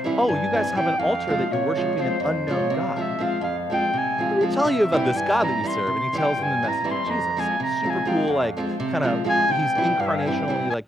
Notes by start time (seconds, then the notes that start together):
Already playing: C3 C5
0.04 E3 G3 C4 E4
0.28 G2 G#5
0.53 E3 G3 C4 E4
0.75 E3 G3 C4 E4 G5
0.99 F2 F5
1.28 F3 G#3 C4 F4
1.52 C3 C#5
1.76 F3 G#3 C4 F4
1.98 F3 G#3 C4 F4 C5
2.20 F2 C5
2.48 F3 G#3 C4 F4
2.52 C#5
2.70 C3
2.76 F5
2.96 F3 G#3 C4 F4
3.02 E5
3.19 F3 G#3 C4 F4
3.23 F5
3.41 F2 F5
3.70 F3 G#3 C4 F4 G5
3.94 C3
3.98 G#5
4.18 F3 G#3 C4 F4
4.41 F3 G#3 C4 F4
4.59 F5
4.64 C3 E5
4.92 E3 G3 C4 E4 G5
5.15 G2 G#5
5.41 E3 G3 C4 E4 A#5
5.63 E3 G3 C4 E4
5.68 C6
5.87 C3
6.13 E3 G3 C4 E4
6.18 G5
6.37 G2
6.42 G#5
6.63 E3 G3 C4 E4
6.68 A#5
6.84 E3 G3 C4 E4
6.91 C6
7.06 F2
7.11 A#5
7.37 F3 G#3 C4 F4 G#5
7.60 C3 A#5
7.83 F3 G#3 C4 F4
7.90 G#5
8.05 F3 G#3 C4 F4 G5
8.28 F2 F5
8.57 F3 G#3 C4 F4
8.80 C3
9.03 F3 G#3 C4 F4
9.24 F3 G#3 C4 F4
9.29 G#5
9.49 C3 G5
9.75 E3 G3 C4 E4
10.00 G2 F5
10.07 E5
10.16 F5 G#5
10.26 E3 G3 C4 E4 G5
10.48 E3 G3 C4 E4
10.71 G#5